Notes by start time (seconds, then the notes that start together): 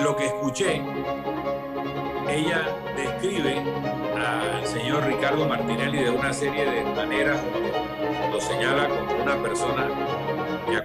Already playing: G#3 G#4 C6
0.24 C4
0.66 C#2 C#4 G#4 C#5 F5
0.85 C#2 G#4 C#5
0.95 C#2 F4 G#4
1.05 C#2 G#4 C#5 F5
1.25 C#2 D#4 G#4 C#5
1.35 C#2 F4 G#4
1.45 C#2 C#4 G#4 C#5 F5
1.74 C#2 F4 G#4
1.84 C#2 G#4 C#5 F5
1.94 C#2 F4 G#4
2.04 C#2 G#4 C#5
2.14 C#2 F4 G#4
2.25 C#2 F#3 A#4 C#5 F#5
2.45 C#2 A#4 C#5
2.55 C#2 F#4 A#4
2.64 C#2 A#4 C#5 F#5
2.84 C#2 G#3 A#4 C#5
2.94 C#2 F#4 A#4
3.04 C#2 A#3 A#4 C#5 F#5
3.34 C#2 F#4 A#4
3.44 C#2 C#4 A#4 C#5 F#5
3.54 C#2 F#4 A#4
3.64 C#2 A#4 C#5
3.74 C#2 F#4 A#4
3.83 C2 D#4 G#4 D#5 F#5
4.03 C2 G#4 C5 D#5
4.13 C2 G#4 C5
4.23 C2 G#4 D#5 F#5
4.42 C2 F4 G#4 C5 D#5
4.52 C2 G#4 C5
4.62 C2 D#4 G#4 D#5 F#5
4.91 C2 G#4 C5
5.00 C2 G#4 D#5 F#5
5.10 C2 G#4 C5
5.19 C2 G#4 C5 D#5
5.29 C2 G#4 C5
5.39 C#2 A#3 G#4 C#5 F5
5.58 C#2 G#4 C#5
5.67 C#2 F4 G#4
5.77 C#2 G#4 C#5 F5
5.97 C#2 C4 G#4 C#5
6.07 C#2 F4 G#4
6.16 C#2 C#4 G#4 C#5 F5
6.45 C#2 F4 G#4
6.55 C#2 G#4 C#5 F5
6.65 C#2 F4 G#4
6.75 C#2 G#4 C#5
6.84 C#2 F4 G#4
6.94 C#2 D#4 A#4 D#5 F#5
7.14 C#2 A#4 C#5 D#5
7.24 C#2 A#4 C#5
7.34 C#2 A#4 D#5 F#5
7.53 C#2 F4 A#4 C#5 D#5
7.63 C#2 A#4 C#5
7.73 C2 D#4 A4 D#5 F#5
8.02 C2 A4 C5
8.11 C2 A4 D#5 F#5
8.21 C2 A4 C5
8.31 C2 A4 C5 D#5
8.41 C2 A4 C5
8.50 C#2 F4 G#4 C#5 F5
8.70 C#2 G#4 C#5
8.79 C#2 F4 G#4
8.89 C#2 G#4 C#5 F5
9.08 C#2 F#4 G#4 C#5
9.18 C#2 F4 G#4
9.28 C#2 F4 G#4 C#5 F5
9.57 C#2 F4 G#4
9.68 C#2 C#4 G#4 C#5 F5
9.78 C#2 F4 G#4
9.88 C#2 G#4 C#5
9.98 C#2 F4 G#4
10.08 F#1 D#4 A#4 C#5 F#5
10.27 F#1 A#4 C#5
10.37 F#1 F#4 A#4
10.47 F#1 A#4 C#5 F#5
10.67 F#1 F4 A#4 C#5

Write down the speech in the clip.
lo que escuché, ella describe al señor Ricardo Martinelli de una serie de maneras donde lo señala como una persona que ha